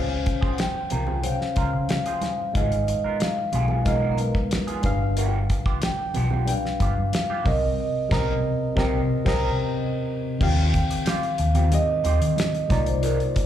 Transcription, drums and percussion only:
0.26 kick medium
0.26 closed hi-hat medium
0.26 muted conga soft
0.43 kick medium
0.58 snare loud
0.58 closed hi-hat medium
0.58 high conga medium
0.90 closed hi-hat medium
0.90 low conga medium
1.07 low conga medium
1.24 closed hi-hat medium
1.24 muted conga soft
1.41 snare soft
1.56 kick medium
1.56 closed hi-hat medium
1.56 muted conga soft
1.88 snare loud
1.88 closed hi-hat medium
1.88 high conga medium
2.06 closed hi-hat medium
2.21 snare soft
2.21 closed hi-hat medium
2.21 high conga medium
2.55 kick loud
2.55 closed hi-hat medium
2.72 closed hi-hat soft
2.87 closed hi-hat medium
2.87 muted conga soft
3.20 snare loud
3.20 closed hi-hat medium
3.20 high conga medium
3.52 closed hi-hat medium
3.52 low conga medium
3.68 low conga medium
3.85 kick medium
3.85 closed hi-hat medium
3.85 muted conga medium
4.18 closed hi-hat medium
4.18 muted conga medium
4.35 kick medium
4.51 snare loud
4.51 closed hi-hat medium
4.51 high conga medium
4.68 closed hi-hat medium
4.83 kick loud
4.83 closed hi-hat medium
4.83 high conga medium
5.17 closed hi-hat medium
5.50 kick medium
5.50 closed hi-hat medium
5.66 kick medium
5.82 snare loud
5.82 closed hi-hat medium
5.82 high conga medium
6.14 closed hi-hat medium
6.14 low conga medium
6.30 low conga medium
6.48 closed hi-hat medium
6.48 muted conga medium
6.66 snare soft
6.80 kick medium
6.80 closed hi-hat medium
6.80 muted conga medium
7.13 snare loud
7.13 closed hi-hat medium
7.13 high conga medium
7.46 kick loud
7.46 open hi-hat soft
7.46 high conga medium
8.11 kick loud
8.11 snare loud
8.11 crash medium
8.77 kick loud
8.77 snare loud
9.26 kick loud
9.26 snare loud
9.26 crash medium
10.41 kick loud
10.41 crash loud
10.58 closed hi-hat soft
10.73 kick medium
10.73 closed hi-hat medium
10.73 muted conga soft
10.91 closed hi-hat medium
11.06 snare loud
11.06 closed hi-hat medium
11.06 high conga medium
11.23 closed hi-hat soft
11.38 closed hi-hat medium
11.55 closed hi-hat medium
11.55 low conga medium
11.72 closed hi-hat medium
11.72 muted conga medium
12.04 closed hi-hat medium
12.04 muted conga medium
12.22 closed hi-hat medium
12.36 snare loud
12.36 closed hi-hat medium
12.36 high conga medium
12.55 closed hi-hat soft
12.70 kick loud
12.70 snare soft
12.70 closed hi-hat medium
12.70 high conga medium
12.86 closed hi-hat soft
13.03 closed hi-hat medium
13.20 closed hi-hat soft
13.35 kick medium
13.35 closed hi-hat medium
13.35 muted conga soft

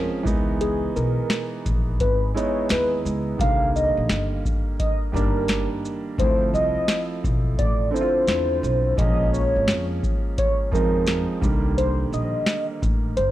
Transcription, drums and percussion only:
0.25 kick medium
0.25 shaker soft
0.61 closed hi-hat medium
0.97 shaker medium
1.30 finger snap medium
1.30 snare loud
1.30 closed hi-hat medium
1.66 kick loud
1.66 closed hi-hat soft
1.66 shaker soft
2.00 kick medium
2.00 closed hi-hat medium
2.37 closed hi-hat medium
2.37 shaker soft
2.69 finger snap medium
2.69 snare loud
2.69 closed hi-hat medium
3.06 shaker medium
3.39 kick loud
3.39 closed hi-hat medium
3.76 shaker medium
4.09 finger snap medium
4.09 snare loud
4.09 closed hi-hat medium
4.45 kick medium
4.45 shaker soft
4.80 kick medium
4.80 closed hi-hat medium
5.14 kick medium
5.14 shaker soft
5.48 finger snap medium
5.48 snare loud
5.48 closed hi-hat medium
5.85 shaker medium
6.18 kick loud
6.18 closed hi-hat medium
6.55 shaker medium
6.88 finger snap medium
6.88 snare loud
6.88 closed hi-hat medium
7.24 kick medium
7.24 shaker soft
7.59 kick medium
7.59 closed hi-hat medium
7.96 shaker medium
8.27 finger snap medium
8.27 snare loud
8.27 closed hi-hat medium
8.64 shaker soft
8.98 kick loud
8.98 closed hi-hat medium
9.34 shaker soft
9.68 finger snap medium
9.68 snare loud
9.68 closed hi-hat medium
10.03 kick medium
10.03 shaker soft
10.38 kick medium
10.38 closed hi-hat medium
10.72 kick medium
10.72 shaker soft
11.07 finger snap medium
11.07 snare loud
11.07 closed hi-hat medium
11.42 kick loud
11.42 shaker medium
11.78 closed hi-hat medium
12.13 shaker medium
12.46 finger snap medium
12.46 snare loud
12.46 closed hi-hat medium
12.82 kick loud
12.82 closed hi-hat soft
12.82 shaker soft
13.17 closed hi-hat medium

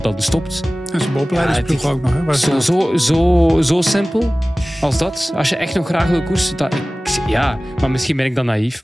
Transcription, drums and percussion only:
0.28 kick loud
0.28 closed hi-hat loud
0.64 kick medium
0.64 closed hi-hat medium
1.00 cross-stick medium
1.00 snare loud
1.00 closed hi-hat loud
1.19 closed hi-hat medium
1.36 closed hi-hat medium
1.55 kick medium
1.71 closed hi-hat medium
2.07 kick loud
2.07 closed hi-hat medium
2.43 cross-stick medium
2.43 snare loud
2.43 closed hi-hat loud
2.80 closed hi-hat medium
3.14 kick loud
3.14 closed hi-hat medium
3.50 kick medium
3.50 closed hi-hat medium
3.86 cross-stick medium
3.86 snare loud
3.86 closed hi-hat loud
4.05 closed hi-hat medium
4.22 closed hi-hat medium
4.42 closed hi-hat medium
4.57 kick medium
4.57 closed hi-hat medium
4.92 kick loud
4.92 closed hi-hat medium
5.13 closed hi-hat medium
6.00 kick loud
6.00 closed hi-hat medium
6.35 kick medium
6.35 closed hi-hat medium
6.72 cross-stick medium
6.72 snare loud
6.72 closed hi-hat loud
7.07 open hi-hat medium
7.26 kick loud
7.43 kick medium
7.43 closed hi-hat medium
7.78 kick loud
7.78 closed hi-hat medium

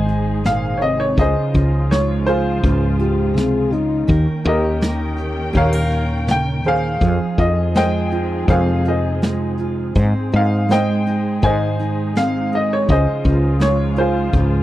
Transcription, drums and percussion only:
0.08 closed hi-hat soft
0.44 snare medium
0.44 closed hi-hat medium
0.81 closed hi-hat soft
1.17 kick medium
1.17 closed hi-hat medium
1.54 kick medium
1.54 closed hi-hat medium
1.91 snare medium
1.91 closed hi-hat medium
2.27 closed hi-hat medium
2.64 kick medium
2.64 closed hi-hat medium
3.00 closed hi-hat medium
3.36 snare medium
3.36 closed hi-hat medium
3.72 closed hi-hat soft
4.08 kick medium
4.08 closed hi-hat medium
4.44 closed hi-hat medium
4.81 snare medium
4.81 closed hi-hat medium
5.18 closed hi-hat medium
5.54 kick medium
5.54 closed hi-hat medium
5.91 closed hi-hat medium
6.27 snare medium
6.27 closed hi-hat medium
6.64 closed hi-hat soft
7.01 kick medium
7.01 closed hi-hat medium
7.38 kick medium
7.38 closed hi-hat soft
7.74 snare medium
7.74 closed hi-hat medium
8.11 closed hi-hat soft
8.48 kick medium
8.48 closed hi-hat medium
8.85 closed hi-hat medium
9.22 snare medium
9.22 closed hi-hat medium
9.58 closed hi-hat soft
9.95 kick medium
9.95 closed hi-hat medium
10.32 closed hi-hat medium
10.70 snare medium
10.70 closed hi-hat medium
11.07 closed hi-hat soft
11.42 kick medium
11.42 closed hi-hat medium
11.80 closed hi-hat medium
12.15 snare medium
12.15 closed hi-hat medium
12.52 closed hi-hat soft
12.88 kick medium
12.88 closed hi-hat medium
13.24 kick medium
13.24 closed hi-hat soft
13.60 snare medium
13.60 closed hi-hat medium
13.96 closed hi-hat soft
14.33 kick medium
14.33 closed hi-hat medium

